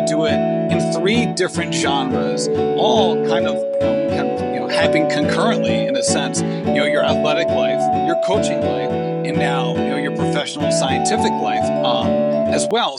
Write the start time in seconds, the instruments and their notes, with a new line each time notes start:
Already playing: nylon-string guitar E3 A3 D4 F#4, vibraphone E5
0.28 nylon-string guitar E3 A3 D4 F#4
0.69 nylon-string guitar E3 A3 D4 F#4
1.13 nylon-string guitar E3 A3 D4 F#4
1.54 nylon-string guitar E3 A3 D4 E4
1.82 nylon-string guitar E3 A3 D4 F#4
2.10 nylon-string guitar D3 A3 C#4 F#4, vibraphone B4
2.44 vibraphone A4
2.55 nylon-string guitar D3 A3 C#4 F#4
2.95 nylon-string guitar D3 A3 C#4 F#4
3.29 vibraphone C#5
3.40 nylon-string guitar D3 A3 C#4 F#4
3.74 vibraphone C#5
3.81 nylon-string guitar D3 A3 C#4 E4
4.08 nylon-string guitar D3 A3 C#4 F#4
4.14 vibraphone B4
4.37 nylon-string guitar D3 G3 B3 F#4
4.71 vibraphone D5
4.81 nylon-string guitar D3 G3 B3 F#4
5.22 nylon-string guitar E3 A3 C#4 G4
5.27 vibraphone B4
5.55 vibraphone C#5
5.66 nylon-string guitar E3 A3 C#4 G4
6.07 nylon-string guitar E3 A3 C#4 F#4
6.36 nylon-string guitar E3 A3 C#4 G4
6.63 nylon-string guitar D3 A3 C#4 F#4, vibraphone D5
6.96 vibraphone E5
7.08 nylon-string guitar D3 A3 C#4 F#4
7.48 nylon-string guitar D3 A3 C#4 F#4
7.80 vibraphone F#5
7.92 nylon-string guitar D3 A3 C#4 F#4
8.08 vibraphone E5
8.33 nylon-string guitar D3 A3 C#4 E4, vibraphone D5
8.61 nylon-string guitar D3 A3 C#4 F#4, vibraphone B4
8.90 nylon-string guitar E3 A3 D4 F#4
9.34 nylon-string guitar E3 A3 D4 F#4
9.75 nylon-string guitar E3 A3 D4 F#4
10.19 nylon-string guitar E3 A3 D4 F#4
10.60 nylon-string guitar E3 A3 D4 E4, vibraphone E5
10.82 vibraphone G5
10.88 nylon-string guitar E3 A3 D4 F#4
11.00 vibraphone F#5
11.16 nylon-string guitar D3 A3 C#4 F#4, vibraphone A5
11.39 vibraphone F#5
11.56 vibraphone E5
11.61 nylon-string guitar D3 A3 C#4 F#4
11.76 vibraphone D5
12.02 nylon-string guitar D3 A3 C#4 F#4, vibraphone D5
12.33 vibraphone E5
12.45 nylon-string guitar D3 A3 C#4 F#4
12.52 vibraphone D5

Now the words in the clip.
do it in three different genres all kind of you know kind of you know happening concurrently in a sense you know your athletic life your coaching life and now you know your professional scientific life um as well.